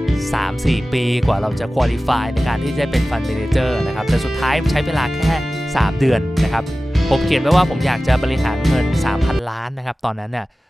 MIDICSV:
0, 0, Header, 1, 7, 480
1, 0, Start_track
1, 0, Key_signature, 0, "major"
1, 0, Tempo, 570885
1, 76, Time_signature, 4, 2, 24, 8
1, 7896, End_track
2, 0, Start_track
2, 0, Title_t, "Cello"
2, 0, Program_c, 0, 42
2, 57, Note_on_c, 0, 62, 89
2, 295, Note_on_c, 0, 59, 81
2, 307, Note_off_c, 0, 62, 0
2, 1029, Note_off_c, 0, 59, 0
2, 1995, Note_on_c, 0, 60, 88
2, 2483, Note_on_c, 0, 62, 93
2, 2495, Note_off_c, 0, 60, 0
2, 2842, Note_on_c, 0, 64, 85
2, 2854, Note_off_c, 0, 62, 0
2, 2964, Note_on_c, 0, 67, 100
2, 2977, Note_off_c, 0, 64, 0
2, 3326, Note_off_c, 0, 67, 0
2, 3336, Note_on_c, 0, 69, 88
2, 3449, Note_on_c, 0, 67, 103
2, 3461, Note_off_c, 0, 69, 0
2, 3808, Note_off_c, 0, 67, 0
2, 3816, Note_on_c, 0, 64, 84
2, 3922, Note_on_c, 0, 65, 103
2, 3935, Note_off_c, 0, 64, 0
2, 5363, Note_off_c, 0, 65, 0
2, 5844, Note_on_c, 0, 64, 100
2, 6188, Note_on_c, 0, 62, 89
2, 6201, Note_off_c, 0, 64, 0
2, 6538, Note_off_c, 0, 62, 0
2, 6543, Note_on_c, 0, 60, 93
2, 6774, Note_off_c, 0, 60, 0
2, 6783, Note_on_c, 0, 60, 97
2, 7014, Note_off_c, 0, 60, 0
2, 7025, Note_on_c, 0, 62, 96
2, 7499, Note_on_c, 0, 64, 91
2, 7512, Note_off_c, 0, 62, 0
2, 7735, Note_off_c, 0, 64, 0
2, 7740, Note_on_c, 0, 67, 108
2, 7896, Note_off_c, 0, 67, 0
2, 7896, End_track
3, 0, Start_track
3, 0, Title_t, "Steel-string acoustic guitar"
3, 0, Program_c, 1, 25
3, 64, Note_on_c, 1, 59, 70
3, 72, Note_on_c, 1, 62, 71
3, 74, Note_on_c, 1, 67, 72
3, 79, Note_on_c, 1, 71, 67
3, 547, Note_off_c, 1, 59, 0
3, 552, Note_off_c, 1, 62, 0
3, 557, Note_on_c, 1, 59, 52
3, 560, Note_off_c, 1, 71, 0
3, 562, Note_on_c, 1, 62, 52
3, 563, Note_off_c, 1, 67, 0
3, 566, Note_on_c, 1, 67, 55
3, 574, Note_on_c, 1, 71, 60
3, 784, Note_off_c, 1, 71, 0
3, 794, Note_off_c, 1, 67, 0
3, 794, Note_on_c, 1, 71, 49
3, 799, Note_off_c, 1, 59, 0
3, 801, Note_off_c, 1, 62, 0
3, 804, Note_on_c, 1, 67, 51
3, 812, Note_on_c, 1, 62, 40
3, 1035, Note_off_c, 1, 62, 0
3, 1038, Note_off_c, 1, 71, 0
3, 1039, Note_off_c, 1, 67, 0
3, 1039, Note_on_c, 1, 59, 66
3, 1045, Note_on_c, 1, 62, 72
3, 1049, Note_on_c, 1, 67, 67
3, 1055, Note_on_c, 1, 71, 65
3, 1506, Note_off_c, 1, 59, 0
3, 1516, Note_off_c, 1, 62, 0
3, 1516, Note_on_c, 1, 59, 61
3, 1518, Note_off_c, 1, 67, 0
3, 1526, Note_on_c, 1, 62, 65
3, 1527, Note_off_c, 1, 71, 0
3, 1528, Note_on_c, 1, 67, 68
3, 1537, Note_on_c, 1, 71, 74
3, 1759, Note_off_c, 1, 71, 0
3, 1760, Note_off_c, 1, 59, 0
3, 1762, Note_on_c, 1, 72, 63
3, 1765, Note_off_c, 1, 62, 0
3, 1765, Note_off_c, 1, 67, 0
3, 1768, Note_on_c, 1, 64, 57
3, 1777, Note_on_c, 1, 60, 52
3, 1781, Note_on_c, 1, 55, 48
3, 2002, Note_off_c, 1, 55, 0
3, 2003, Note_off_c, 1, 60, 0
3, 2003, Note_off_c, 1, 72, 0
3, 2004, Note_off_c, 1, 64, 0
3, 2007, Note_on_c, 1, 48, 72
3, 2010, Note_on_c, 1, 52, 82
3, 2012, Note_on_c, 1, 55, 78
3, 2013, Note_on_c, 1, 60, 73
3, 2014, Note_on_c, 1, 64, 77
3, 2017, Note_on_c, 1, 72, 84
3, 2471, Note_off_c, 1, 55, 0
3, 2475, Note_off_c, 1, 60, 0
3, 2481, Note_on_c, 1, 55, 57
3, 2484, Note_off_c, 1, 64, 0
3, 2485, Note_on_c, 1, 60, 67
3, 2486, Note_off_c, 1, 48, 0
3, 2488, Note_off_c, 1, 52, 0
3, 2489, Note_off_c, 1, 72, 0
3, 2494, Note_on_c, 1, 64, 58
3, 2499, Note_on_c, 1, 72, 67
3, 2710, Note_off_c, 1, 72, 0
3, 2716, Note_off_c, 1, 64, 0
3, 2720, Note_on_c, 1, 72, 51
3, 2722, Note_off_c, 1, 60, 0
3, 2723, Note_off_c, 1, 55, 0
3, 2726, Note_on_c, 1, 64, 49
3, 2732, Note_on_c, 1, 60, 49
3, 2734, Note_on_c, 1, 55, 42
3, 2949, Note_off_c, 1, 55, 0
3, 2958, Note_off_c, 1, 60, 0
3, 2959, Note_on_c, 1, 55, 60
3, 2962, Note_off_c, 1, 64, 0
3, 2963, Note_off_c, 1, 72, 0
3, 2968, Note_on_c, 1, 60, 61
3, 2972, Note_on_c, 1, 64, 59
3, 2976, Note_on_c, 1, 72, 58
3, 3430, Note_off_c, 1, 55, 0
3, 3435, Note_off_c, 1, 60, 0
3, 3440, Note_on_c, 1, 55, 62
3, 3442, Note_off_c, 1, 64, 0
3, 3445, Note_on_c, 1, 60, 64
3, 3450, Note_off_c, 1, 72, 0
3, 3452, Note_on_c, 1, 64, 60
3, 3460, Note_on_c, 1, 72, 61
3, 3667, Note_off_c, 1, 72, 0
3, 3676, Note_off_c, 1, 64, 0
3, 3677, Note_on_c, 1, 72, 51
3, 3678, Note_off_c, 1, 60, 0
3, 3683, Note_off_c, 1, 55, 0
3, 3686, Note_on_c, 1, 64, 55
3, 3688, Note_on_c, 1, 60, 54
3, 3697, Note_on_c, 1, 55, 43
3, 3912, Note_on_c, 1, 50, 79
3, 3914, Note_off_c, 1, 55, 0
3, 3917, Note_off_c, 1, 64, 0
3, 3918, Note_on_c, 1, 57, 81
3, 3920, Note_off_c, 1, 60, 0
3, 3921, Note_on_c, 1, 65, 85
3, 3922, Note_off_c, 1, 72, 0
3, 3923, Note_on_c, 1, 62, 86
3, 3926, Note_on_c, 1, 69, 77
3, 4395, Note_off_c, 1, 57, 0
3, 4399, Note_off_c, 1, 50, 0
3, 4404, Note_off_c, 1, 65, 0
3, 4405, Note_off_c, 1, 62, 0
3, 4405, Note_on_c, 1, 57, 54
3, 4406, Note_off_c, 1, 69, 0
3, 4414, Note_on_c, 1, 62, 58
3, 4420, Note_on_c, 1, 65, 58
3, 4423, Note_on_c, 1, 69, 63
3, 4629, Note_off_c, 1, 69, 0
3, 4639, Note_on_c, 1, 69, 71
3, 4641, Note_off_c, 1, 65, 0
3, 4646, Note_off_c, 1, 57, 0
3, 4650, Note_off_c, 1, 62, 0
3, 4651, Note_on_c, 1, 65, 60
3, 4661, Note_on_c, 1, 62, 53
3, 4879, Note_off_c, 1, 62, 0
3, 4881, Note_on_c, 1, 57, 72
3, 4882, Note_off_c, 1, 69, 0
3, 4883, Note_off_c, 1, 65, 0
3, 4889, Note_on_c, 1, 62, 71
3, 4893, Note_on_c, 1, 65, 69
3, 4901, Note_on_c, 1, 69, 73
3, 5345, Note_off_c, 1, 57, 0
3, 5355, Note_on_c, 1, 57, 70
3, 5356, Note_off_c, 1, 62, 0
3, 5361, Note_off_c, 1, 65, 0
3, 5367, Note_on_c, 1, 62, 67
3, 5369, Note_off_c, 1, 69, 0
3, 5371, Note_on_c, 1, 65, 73
3, 5379, Note_on_c, 1, 69, 72
3, 5597, Note_off_c, 1, 69, 0
3, 5600, Note_off_c, 1, 57, 0
3, 5604, Note_off_c, 1, 65, 0
3, 5605, Note_off_c, 1, 62, 0
3, 5607, Note_on_c, 1, 69, 57
3, 5614, Note_on_c, 1, 65, 57
3, 5624, Note_on_c, 1, 62, 51
3, 5840, Note_on_c, 1, 48, 81
3, 5842, Note_off_c, 1, 62, 0
3, 5844, Note_on_c, 1, 52, 79
3, 5845, Note_off_c, 1, 69, 0
3, 5849, Note_off_c, 1, 65, 0
3, 5849, Note_on_c, 1, 55, 77
3, 5852, Note_on_c, 1, 62, 77
3, 5854, Note_on_c, 1, 64, 73
3, 5856, Note_on_c, 1, 72, 88
3, 6079, Note_off_c, 1, 72, 0
3, 6082, Note_off_c, 1, 48, 0
3, 6084, Note_off_c, 1, 52, 0
3, 6085, Note_off_c, 1, 64, 0
3, 6086, Note_off_c, 1, 55, 0
3, 6087, Note_off_c, 1, 62, 0
3, 6089, Note_on_c, 1, 72, 54
3, 6095, Note_on_c, 1, 64, 53
3, 6099, Note_on_c, 1, 62, 46
3, 6106, Note_on_c, 1, 55, 43
3, 6313, Note_off_c, 1, 55, 0
3, 6314, Note_on_c, 1, 48, 80
3, 6315, Note_off_c, 1, 62, 0
3, 6317, Note_off_c, 1, 64, 0
3, 6317, Note_on_c, 1, 52, 79
3, 6320, Note_off_c, 1, 72, 0
3, 6323, Note_on_c, 1, 55, 69
3, 6326, Note_on_c, 1, 62, 82
3, 6327, Note_on_c, 1, 64, 76
3, 6330, Note_on_c, 1, 72, 84
3, 6786, Note_off_c, 1, 55, 0
3, 6795, Note_off_c, 1, 62, 0
3, 6796, Note_on_c, 1, 55, 61
3, 6797, Note_off_c, 1, 48, 0
3, 6805, Note_on_c, 1, 62, 66
3, 6808, Note_off_c, 1, 64, 0
3, 6811, Note_off_c, 1, 72, 0
3, 6811, Note_on_c, 1, 64, 64
3, 6814, Note_on_c, 1, 72, 64
3, 6830, Note_off_c, 1, 52, 0
3, 7023, Note_off_c, 1, 72, 0
3, 7031, Note_off_c, 1, 64, 0
3, 7033, Note_on_c, 1, 72, 54
3, 7035, Note_off_c, 1, 62, 0
3, 7038, Note_off_c, 1, 55, 0
3, 7041, Note_on_c, 1, 64, 53
3, 7045, Note_on_c, 1, 62, 45
3, 7047, Note_on_c, 1, 55, 45
3, 7267, Note_off_c, 1, 55, 0
3, 7267, Note_off_c, 1, 62, 0
3, 7268, Note_on_c, 1, 48, 83
3, 7270, Note_off_c, 1, 64, 0
3, 7274, Note_on_c, 1, 52, 77
3, 7276, Note_off_c, 1, 72, 0
3, 7277, Note_on_c, 1, 55, 86
3, 7277, Note_on_c, 1, 62, 85
3, 7280, Note_on_c, 1, 64, 75
3, 7285, Note_on_c, 1, 72, 87
3, 7497, Note_off_c, 1, 72, 0
3, 7506, Note_off_c, 1, 64, 0
3, 7507, Note_on_c, 1, 72, 60
3, 7509, Note_off_c, 1, 62, 0
3, 7513, Note_off_c, 1, 48, 0
3, 7515, Note_off_c, 1, 52, 0
3, 7516, Note_on_c, 1, 64, 52
3, 7517, Note_off_c, 1, 55, 0
3, 7519, Note_on_c, 1, 62, 50
3, 7529, Note_on_c, 1, 55, 47
3, 7745, Note_off_c, 1, 55, 0
3, 7747, Note_on_c, 1, 48, 85
3, 7749, Note_off_c, 1, 62, 0
3, 7749, Note_off_c, 1, 64, 0
3, 7751, Note_off_c, 1, 72, 0
3, 7753, Note_on_c, 1, 52, 80
3, 7755, Note_on_c, 1, 55, 74
3, 7759, Note_on_c, 1, 62, 90
3, 7759, Note_on_c, 1, 64, 90
3, 7763, Note_on_c, 1, 72, 96
3, 7896, Note_off_c, 1, 48, 0
3, 7896, Note_off_c, 1, 52, 0
3, 7896, Note_off_c, 1, 55, 0
3, 7896, Note_off_c, 1, 62, 0
3, 7896, Note_off_c, 1, 64, 0
3, 7896, Note_off_c, 1, 72, 0
3, 7896, End_track
4, 0, Start_track
4, 0, Title_t, "Upright piano"
4, 0, Program_c, 2, 0
4, 72, Note_on_c, 2, 62, 75
4, 547, Note_off_c, 2, 62, 0
4, 551, Note_on_c, 2, 59, 84
4, 1027, Note_off_c, 2, 59, 0
4, 1037, Note_on_c, 2, 62, 74
4, 1265, Note_off_c, 2, 62, 0
4, 1277, Note_on_c, 2, 62, 69
4, 1751, Note_off_c, 2, 62, 0
4, 1766, Note_on_c, 2, 60, 77
4, 2000, Note_off_c, 2, 60, 0
4, 2001, Note_on_c, 2, 64, 87
4, 2474, Note_off_c, 2, 64, 0
4, 2482, Note_on_c, 2, 60, 82
4, 2955, Note_off_c, 2, 60, 0
4, 2959, Note_on_c, 2, 64, 86
4, 3190, Note_off_c, 2, 64, 0
4, 3202, Note_on_c, 2, 64, 67
4, 3675, Note_off_c, 2, 64, 0
4, 3684, Note_on_c, 2, 60, 92
4, 3921, Note_off_c, 2, 60, 0
4, 3928, Note_on_c, 2, 65, 81
4, 4398, Note_off_c, 2, 65, 0
4, 4412, Note_on_c, 2, 62, 92
4, 4879, Note_off_c, 2, 62, 0
4, 4889, Note_on_c, 2, 65, 82
4, 5122, Note_off_c, 2, 65, 0
4, 5134, Note_on_c, 2, 65, 71
4, 5599, Note_off_c, 2, 65, 0
4, 5606, Note_on_c, 2, 62, 88
4, 5840, Note_off_c, 2, 62, 0
4, 5854, Note_on_c, 2, 64, 82
4, 6318, Note_off_c, 2, 64, 0
4, 6325, Note_on_c, 2, 60, 92
4, 6793, Note_off_c, 2, 60, 0
4, 6812, Note_on_c, 2, 64, 89
4, 7036, Note_off_c, 2, 64, 0
4, 7048, Note_on_c, 2, 64, 75
4, 7513, Note_off_c, 2, 64, 0
4, 7522, Note_on_c, 2, 60, 77
4, 7754, Note_off_c, 2, 60, 0
4, 7756, Note_on_c, 2, 64, 86
4, 7896, Note_off_c, 2, 64, 0
4, 7896, End_track
5, 0, Start_track
5, 0, Title_t, "Trombone"
5, 0, Program_c, 3, 57
5, 5852, Note_on_c, 3, 52, 79
5, 6200, Note_on_c, 3, 50, 70
5, 6213, Note_off_c, 3, 52, 0
5, 6560, Note_off_c, 3, 50, 0
5, 6568, Note_on_c, 3, 48, 62
5, 6787, Note_off_c, 3, 48, 0
5, 6810, Note_on_c, 3, 48, 71
5, 7028, Note_off_c, 3, 48, 0
5, 7041, Note_on_c, 3, 50, 79
5, 7515, Note_on_c, 3, 52, 83
5, 7528, Note_off_c, 3, 50, 0
5, 7756, Note_off_c, 3, 52, 0
5, 7760, Note_on_c, 3, 55, 96
5, 7896, Note_off_c, 3, 55, 0
5, 7896, End_track
6, 0, Start_track
6, 0, Title_t, "Picked electric bass"
6, 0, Program_c, 4, 34
6, 71, Note_on_c, 4, 35, 80
6, 506, Note_off_c, 4, 35, 0
6, 553, Note_on_c, 4, 47, 78
6, 988, Note_off_c, 4, 47, 0
6, 1035, Note_on_c, 4, 47, 87
6, 1470, Note_off_c, 4, 47, 0
6, 1518, Note_on_c, 4, 35, 82
6, 1736, Note_off_c, 4, 35, 0
6, 1766, Note_on_c, 4, 36, 94
6, 2413, Note_off_c, 4, 36, 0
6, 2480, Note_on_c, 4, 36, 80
6, 2914, Note_off_c, 4, 36, 0
6, 2959, Note_on_c, 4, 36, 100
6, 3178, Note_off_c, 4, 36, 0
6, 3204, Note_on_c, 4, 48, 87
6, 3421, Note_off_c, 4, 48, 0
6, 3442, Note_on_c, 4, 36, 84
6, 3876, Note_off_c, 4, 36, 0
6, 3921, Note_on_c, 4, 38, 87
6, 4355, Note_off_c, 4, 38, 0
6, 4404, Note_on_c, 4, 50, 85
6, 4836, Note_off_c, 4, 50, 0
6, 4884, Note_on_c, 4, 50, 88
6, 5100, Note_off_c, 4, 50, 0
6, 5132, Note_on_c, 4, 40, 78
6, 5345, Note_off_c, 4, 40, 0
6, 5365, Note_on_c, 4, 38, 81
6, 5581, Note_off_c, 4, 38, 0
6, 5612, Note_on_c, 4, 36, 82
6, 5824, Note_off_c, 4, 36, 0
6, 5846, Note_on_c, 4, 36, 98
6, 6060, Note_off_c, 4, 36, 0
6, 6322, Note_on_c, 4, 48, 81
6, 6752, Note_off_c, 4, 48, 0
6, 6802, Note_on_c, 4, 36, 88
6, 7231, Note_off_c, 4, 36, 0
6, 7276, Note_on_c, 4, 36, 87
6, 7706, Note_off_c, 4, 36, 0
6, 7750, Note_on_c, 4, 36, 93
6, 7896, Note_off_c, 4, 36, 0
6, 7896, End_track
7, 0, Start_track
7, 0, Title_t, "Drums"
7, 70, Note_on_c, 9, 36, 101
7, 70, Note_on_c, 9, 43, 102
7, 154, Note_off_c, 9, 36, 0
7, 154, Note_off_c, 9, 43, 0
7, 551, Note_on_c, 9, 38, 95
7, 552, Note_on_c, 9, 36, 105
7, 636, Note_off_c, 9, 36, 0
7, 636, Note_off_c, 9, 38, 0
7, 1033, Note_on_c, 9, 36, 94
7, 1033, Note_on_c, 9, 43, 101
7, 1117, Note_off_c, 9, 36, 0
7, 1117, Note_off_c, 9, 43, 0
7, 1273, Note_on_c, 9, 43, 70
7, 1357, Note_off_c, 9, 43, 0
7, 1511, Note_on_c, 9, 38, 94
7, 1514, Note_on_c, 9, 36, 97
7, 1595, Note_off_c, 9, 38, 0
7, 1598, Note_off_c, 9, 36, 0
7, 1992, Note_on_c, 9, 43, 105
7, 1995, Note_on_c, 9, 36, 108
7, 1996, Note_on_c, 9, 54, 65
7, 2076, Note_off_c, 9, 43, 0
7, 2079, Note_off_c, 9, 36, 0
7, 2080, Note_off_c, 9, 54, 0
7, 2240, Note_on_c, 9, 54, 68
7, 2324, Note_off_c, 9, 54, 0
7, 2474, Note_on_c, 9, 38, 97
7, 2475, Note_on_c, 9, 39, 94
7, 2476, Note_on_c, 9, 36, 99
7, 2486, Note_on_c, 9, 54, 95
7, 2558, Note_off_c, 9, 38, 0
7, 2559, Note_off_c, 9, 39, 0
7, 2561, Note_off_c, 9, 36, 0
7, 2570, Note_off_c, 9, 54, 0
7, 2726, Note_on_c, 9, 54, 76
7, 2810, Note_off_c, 9, 54, 0
7, 2958, Note_on_c, 9, 36, 99
7, 2958, Note_on_c, 9, 43, 101
7, 2968, Note_on_c, 9, 54, 26
7, 3042, Note_off_c, 9, 36, 0
7, 3042, Note_off_c, 9, 43, 0
7, 3052, Note_off_c, 9, 54, 0
7, 3197, Note_on_c, 9, 43, 79
7, 3281, Note_off_c, 9, 43, 0
7, 3433, Note_on_c, 9, 39, 78
7, 3438, Note_on_c, 9, 36, 94
7, 3438, Note_on_c, 9, 38, 94
7, 3441, Note_on_c, 9, 54, 100
7, 3517, Note_off_c, 9, 39, 0
7, 3522, Note_off_c, 9, 38, 0
7, 3523, Note_off_c, 9, 36, 0
7, 3526, Note_off_c, 9, 54, 0
7, 3684, Note_on_c, 9, 54, 68
7, 3768, Note_off_c, 9, 54, 0
7, 3917, Note_on_c, 9, 43, 101
7, 3919, Note_on_c, 9, 36, 98
7, 3924, Note_on_c, 9, 54, 75
7, 4001, Note_off_c, 9, 43, 0
7, 4003, Note_off_c, 9, 36, 0
7, 4008, Note_off_c, 9, 54, 0
7, 4160, Note_on_c, 9, 43, 77
7, 4164, Note_on_c, 9, 54, 76
7, 4244, Note_off_c, 9, 43, 0
7, 4248, Note_off_c, 9, 54, 0
7, 4396, Note_on_c, 9, 39, 87
7, 4399, Note_on_c, 9, 38, 99
7, 4400, Note_on_c, 9, 36, 105
7, 4407, Note_on_c, 9, 54, 98
7, 4480, Note_off_c, 9, 39, 0
7, 4483, Note_off_c, 9, 38, 0
7, 4484, Note_off_c, 9, 36, 0
7, 4491, Note_off_c, 9, 54, 0
7, 4646, Note_on_c, 9, 54, 68
7, 4730, Note_off_c, 9, 54, 0
7, 4880, Note_on_c, 9, 43, 108
7, 4881, Note_on_c, 9, 36, 111
7, 4885, Note_on_c, 9, 54, 28
7, 4964, Note_off_c, 9, 43, 0
7, 4965, Note_off_c, 9, 36, 0
7, 4969, Note_off_c, 9, 54, 0
7, 5120, Note_on_c, 9, 43, 74
7, 5204, Note_off_c, 9, 43, 0
7, 5359, Note_on_c, 9, 39, 89
7, 5361, Note_on_c, 9, 38, 103
7, 5363, Note_on_c, 9, 36, 90
7, 5363, Note_on_c, 9, 54, 104
7, 5443, Note_off_c, 9, 39, 0
7, 5445, Note_off_c, 9, 38, 0
7, 5447, Note_off_c, 9, 36, 0
7, 5447, Note_off_c, 9, 54, 0
7, 5602, Note_on_c, 9, 54, 73
7, 5686, Note_off_c, 9, 54, 0
7, 5844, Note_on_c, 9, 36, 104
7, 5845, Note_on_c, 9, 43, 85
7, 5845, Note_on_c, 9, 49, 102
7, 5848, Note_on_c, 9, 54, 29
7, 5928, Note_off_c, 9, 36, 0
7, 5929, Note_off_c, 9, 43, 0
7, 5929, Note_off_c, 9, 49, 0
7, 5932, Note_off_c, 9, 54, 0
7, 6086, Note_on_c, 9, 43, 88
7, 6170, Note_off_c, 9, 43, 0
7, 6320, Note_on_c, 9, 39, 87
7, 6322, Note_on_c, 9, 36, 108
7, 6322, Note_on_c, 9, 38, 107
7, 6322, Note_on_c, 9, 43, 78
7, 6323, Note_on_c, 9, 54, 94
7, 6404, Note_off_c, 9, 39, 0
7, 6406, Note_off_c, 9, 36, 0
7, 6406, Note_off_c, 9, 38, 0
7, 6406, Note_off_c, 9, 43, 0
7, 6407, Note_off_c, 9, 54, 0
7, 6562, Note_on_c, 9, 43, 76
7, 6562, Note_on_c, 9, 54, 84
7, 6646, Note_off_c, 9, 43, 0
7, 6646, Note_off_c, 9, 54, 0
7, 6799, Note_on_c, 9, 36, 102
7, 6799, Note_on_c, 9, 43, 85
7, 6802, Note_on_c, 9, 54, 79
7, 6883, Note_off_c, 9, 36, 0
7, 6883, Note_off_c, 9, 43, 0
7, 6886, Note_off_c, 9, 54, 0
7, 7032, Note_on_c, 9, 43, 86
7, 7043, Note_on_c, 9, 54, 83
7, 7116, Note_off_c, 9, 43, 0
7, 7127, Note_off_c, 9, 54, 0
7, 7270, Note_on_c, 9, 38, 102
7, 7270, Note_on_c, 9, 43, 83
7, 7274, Note_on_c, 9, 36, 97
7, 7274, Note_on_c, 9, 39, 88
7, 7275, Note_on_c, 9, 54, 109
7, 7354, Note_off_c, 9, 38, 0
7, 7354, Note_off_c, 9, 43, 0
7, 7358, Note_off_c, 9, 36, 0
7, 7358, Note_off_c, 9, 39, 0
7, 7359, Note_off_c, 9, 54, 0
7, 7509, Note_on_c, 9, 43, 87
7, 7514, Note_on_c, 9, 54, 84
7, 7593, Note_off_c, 9, 43, 0
7, 7598, Note_off_c, 9, 54, 0
7, 7746, Note_on_c, 9, 43, 84
7, 7750, Note_on_c, 9, 36, 114
7, 7753, Note_on_c, 9, 54, 33
7, 7830, Note_off_c, 9, 43, 0
7, 7834, Note_off_c, 9, 36, 0
7, 7837, Note_off_c, 9, 54, 0
7, 7896, End_track
0, 0, End_of_file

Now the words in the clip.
3-4 ปีกว่าเราจะ qualify ในการที่จะเป็น fund manager นะครับ แต่สุดท้ายใช้เวลาแค่ 3 เดือนนะครับ ผมเขียนไว้ว่าผมอยากจะบริหารเงิน 3,000 ล้านนะครับ ตอนนั้นเนี่ย